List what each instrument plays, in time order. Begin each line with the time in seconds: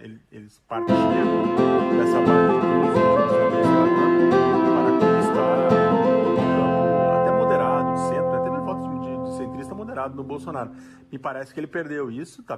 0.75 muted trumpet F4
0.87 steel-string acoustic guitar F2 C3 F3 A3 C4 F4, muted trumpet E4
1.09 steel-string acoustic guitar F3 A3 C4 F4, muted trumpet F4
1.20 steel-string acoustic guitar F3 A3 C4, muted trumpet F4 G4
1.24 steel-string acoustic guitar F4
1.39 muted trumpet E4, steel-string acoustic guitar F4
1.44 steel-string acoustic guitar F3 A3 C4, muted trumpet F4
1.57 steel-string acoustic guitar F2 C3 F3 A3 C4 F4, muted trumpet G4
1.78 steel-string acoustic guitar F3 A3 C4 F4, muted trumpet F4
1.90 steel-string acoustic guitar F3 A3 C4 F4
2.12 steel-string acoustic guitar F3 A3 C4 F4
2.25 steel-string acoustic guitar F2 C3 F3 A3 C4 F4, muted trumpet A4
2.47 steel-string acoustic guitar F3 A3 C4 F4, muted trumpet G4
2.61 steel-string acoustic guitar F3 A3 C4 F4, muted trumpet F4
2.83 steel-string acoustic guitar F3 A3 C4 F4, muted trumpet A4
2.94 steel-string acoustic guitar F2 C3 F3 A3 C4 F4, muted trumpet C5
3.16 steel-string acoustic guitar F3 A3 C4 F4, muted trumpet D5
3.26 steel-string acoustic guitar F3 A3, muted trumpet C5 D5
3.31 steel-string acoustic guitar C4 F4
3.50 steel-string acoustic guitar F3 A3 C4 F4, muted trumpet F4
3.62 steel-string acoustic guitar F2 C3 F3 C4 E4 G4, muted trumpet E4
3.84 steel-string acoustic guitar F3 C4 E4 G4, muted trumpet F4
3.96 steel-string acoustic guitar F3 C4 E4 G4
4.18 steel-string acoustic guitar F3 C4 E4 G4
4.31 steel-string acoustic guitar F2 C3 F3 C4 E4 G4, muted trumpet G4
4.51 steel-string acoustic guitar F3 C4 E4 G4, muted trumpet E4
4.64 steel-string acoustic guitar F3 C4 E4 G4
4.85 steel-string acoustic guitar F3 C4 E4 G4
4.99 steel-string acoustic guitar F2 C3 F3 A3 C4 F4, muted trumpet A4
5.21 steel-string acoustic guitar F3 A3 C4 F4, muted trumpet A4
5.33 steel-string acoustic guitar F3 A3 C4 F4, muted trumpet C5
5.55 steel-string acoustic guitar F3 A3 C4 F4, muted trumpet C5
5.69 steel-string acoustic guitar F2 C3 F3 A3 C4 F4, muted trumpet A4
5.90 steel-string acoustic guitar F3 A3 C4 F4, muted trumpet A#4
6.02 steel-string acoustic guitar F3 A3 C4 F4, muted trumpet C5
6.23 steel-string acoustic guitar F3 A3 C4 F4, muted trumpet F4
6.36 steel-string acoustic guitar F2 C3 F3 A3, muted trumpet C4
6.41 steel-string acoustic guitar C4 F4